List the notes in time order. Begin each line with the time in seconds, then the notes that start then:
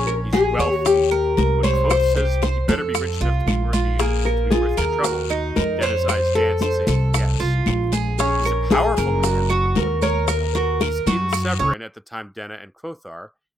Already playing: A#1 C#4
0.07 A#4, high bongo, high conga, claves, maracas
0.33 G#4, high bongo, high conga, short guiro, maracas
0.58 D#2 C#5, high bongo, high conga, short guiro, maracas
0.85 G4, high bongo, high conga, long guiro, maracas
1.11 A#4, high bongo, high conga, claves, maracas
1.37 C2 A#4, high bongo, low bongo, high conga, short guiro, maracas
1.63 C5 C#5, high conga, short guiro, maracas
1.89 C5, high bongo, high conga, long guiro, claves, maracas
2.16 G4 C5, high bongo, high conga, maracas
2.42 C5, high bongo, high conga, short guiro, maracas
2.68 F2 A4, high bongo, high conga, short guiro, maracas
2.94 high bongo, high conga, long guiro, claves, maracas
3.21 C2 F4, high bongo, high conga, maracas
3.46 A#1, high bongo, low bongo, high conga, short guiro, claves, maracas
3.73 F4, high conga, short guiro, maracas
3.99 A#3 G#4, high bongo, high conga, long guiro, maracas
4.25 A#4, high bongo, high conga, claves, maracas
4.51 F4 G#4, high bongo, high conga, short guiro, maracas
4.77 D#2 A#4, high bongo, high conga, short guiro, maracas
5.03 F#4, high bongo, high conga, long guiro, maracas
5.30 D#4, high bongo, high conga, claves, maracas
5.56 F2 A#4, high bongo, low bongo, high conga, short guiro, maracas
5.81 C5 C#5, short guiro, maracas
6.08 C5, high bongo, high conga, long guiro, claves, maracas
6.35 A4, high bongo, high conga, maracas
6.61 C5, high bongo, high conga, short guiro, maracas
6.87 C2 A4, high bongo, high conga, short guiro, maracas
7.13 high bongo, high conga, long guiro, claves, maracas
7.39 C2 F4, high bongo, high conga, maracas
7.66 A#1, high bongo, low bongo, high conga, short guiro, claves, maracas
7.92 G#4, high conga, short guiro, maracas
8.18 C#4 G#4, high bongo, high conga, long guiro, maracas
8.45 A#4, high bongo, high conga, claves, maracas
8.70 G#4, high bongo, high conga, short guiro, maracas
8.97 F#1 A#4, high bongo, high conga, short guiro, maracas
9.23 F#4, high bongo, high conga, long guiro, maracas
9.49 F#4, high bongo, high conga, claves, maracas
9.75 D#2 A#4, high bongo, low bongo, high conga, short guiro, maracas
10.02 A#4 C#5, high conga, short guiro, maracas
10.28 A#4, high bongo, high conga, long guiro, claves, maracas
10.55 F#4 A#4, high bongo, high conga, maracas
10.81 A#4, high bongo, high conga, short guiro, maracas
11.06 F#2 F#4, high bongo, high conga, short guiro, maracas
11.33 high bongo, high conga, long guiro, claves, maracas
11.59 C#2 C#4, high bongo, high conga, maracas